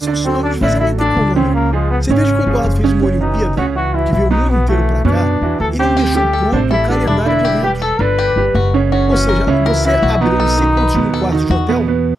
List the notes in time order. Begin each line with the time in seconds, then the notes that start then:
Already playing: D2
0.07 D3 D4 D5
0.25 F#3 C4 F#4 A4
0.43 D4
0.61 A1 D3 D4 E4 D5
0.80 F#3 E4 F#4 A4
0.99 F#3 D4 F#4 A4
1.17 C#2
1.35 C#3 C4 C#4 C#5
1.54 A#3
1.73 F3 G#3 F4 G#4
1.91 B3
2.09 G#1 C#3 C#4 C#5
2.47 G1 F3 F4 G#4
2.65 F#1
2.84 C#3 C#4 C#5
3.02 C#3 C#4 C#5
3.21 E3 C#4 D#4 F#4
3.57 C#2 C#3 C#4 F#4 C#5
3.75 E3 E4 F#4
3.94 E3 E4 F#4
4.13 B1 E4
4.31 B2 B3 D#4 B4
4.50 B3
4.68 E3 A3 E4 F#4
5.05 F#2 B2 B3 D4 B4
5.41 E2 E3 E4 F#4
5.60 D2 A4
5.79 C3 C4 G4 C5
5.97 C3 C4 G4 C5
6.15 G3 G4 A4
6.33 A4
6.52 A1 C3 C4 D4 C5
6.71 G3 E4 G4 A4
6.89 G3 D4 G4 A4
7.07 E1 D4 E4
7.26 D3 D4 E4 D5
7.45 G4
7.63 G3 G4 B4
7.82 A4
7.99 G1 D3 D4 B4 D5
8.19 G4
8.36 G1 G3 G4 B4
8.54 F#1 F#4
8.74 C#3 C#4 C#5
8.92 C#3 C#4 F#4 C#5
9.11 E3 C#4 E4 F#4
9.29 A#4
9.47 C#2 C#3 C#4 E4 C#5
9.66 E3 E4 F#4 A#4
9.84 E3 E4 F#4
10.02 B1 F#4
10.21 B2 B3 D#4 B4
10.40 A4
10.58 D#3 D#4 F#4
10.77 B4
10.94 D#2 B2 B3 B4
11.14 A4
11.32 D#3 D#4 F#4
11.50 E2 F#4
11.69 B2 B3 B4
11.88 B2 B3 B4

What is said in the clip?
Isso é um sinônimo de esvaziamento econômico. Você veja que o Eduardo fez uma Olimpíada, que veio o mundo inteiro para cá, ele não deixou pronto um calendário de eventos. Ou seja, você abriu não sei quantos mil quartos de hotel,